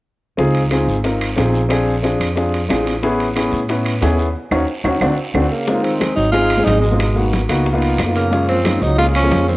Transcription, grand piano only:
0.37 C4 D#4 F4 G#4
0.71 C4 D#4 F4 G#4
1.04 C4 D#4 F4 A#4
1.36 C4 D#4 F4 G#4
1.69 C4 D4 F4 G#4
2.03 C4 D4 F4 G#4
2.35 C4 D4 F4 G#4
2.68 C4 D4 F4 G#4
3.03 B3 C#4 E4 G#4
3.35 B3 C#4 E4 G#4
3.69 B3 C#4 E4 B4
4.01 B3 C#4 E4 G#4
4.52 C#4 D#4 F#4
4.84 C#4 D#4 F#4
5.02 C4 D4 F#4
5.35 C4 D4 F#4
5.68 G#3 C4 D#4 F4
5.99 G#3 C4 D#4 G#4
6.32 G#3 C4 D#4 G#4
6.57 G#3 C4 D#4 G#4
6.91 G#3 C4 D#4 F4
7.16 A#3 B3 D#4 F#4
7.49 A#3 B3 D#4 F#4
7.73 A#3 B3 D#4 F4
8.06 A#3 B3 D#4 F4
8.31 G#3 A#3 C#4 F4
8.64 G#3 A#3 C#4 D#4
8.97 G#3 A#3 C#4 G#4
9.23 G#3 A#3 C#4 F4

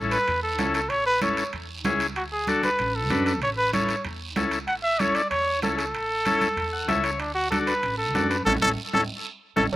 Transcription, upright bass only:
Already playing: A1
0.28 E2
0.59 C#2
0.90 A1
1.53 E2
1.85 C#2
2.17 D2
2.79 A1
3.11 F#2
3.42 A1
4.04 E2
4.36 C#2
4.68 A1
5.31 E2
5.63 C#2
5.94 A1
6.57 E2
6.89 C#2
7.20 D2
7.83 A1
8.15 F#2
8.46 A1
8.63 A1
8.94 A1
9.57 A1
9.72 A1

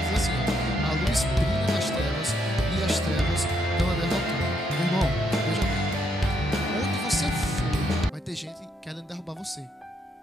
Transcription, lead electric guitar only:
Already playing: F5
1.05 E5
1.97 D5
2.88 E5
3.20 F5
4.73 F5
5.04 E5
5.33 F5
5.94 D5
6.25 G5

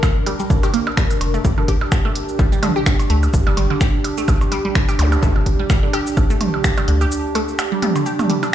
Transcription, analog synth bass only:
1.21 F1
1.45 G1
1.68 G1
2.39 A#1
3.10 D2
3.34 G1
3.57 G1
4.28 A#1
4.99 D2
5.23 G1
5.46 G1
6.17 A#1
6.88 D2

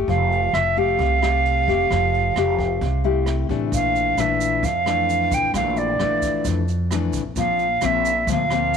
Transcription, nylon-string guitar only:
Already playing: A3 G4
0.08 F3
0.77 A3 G4
0.99 C3
1.22 A3 G4
1.68 A3 G4
1.91 F3
2.37 A3 G4
2.83 C3
3.04 A3 E4 G4
3.50 E3 A3 D4
3.73 A#2
4.19 E3 A3 D4
4.64 F2
4.86 E3 A3 D4
5.55 A#2 E3 A3 D4
6.00 E3 A3 D4
6.46 F2
6.92 E3 A3 D4
7.37 A#2 F3 A#3 C4
7.82 F3 A#3 C4
8.28 A#2 F3 A#3 C4
8.51 F3 A#3 C4

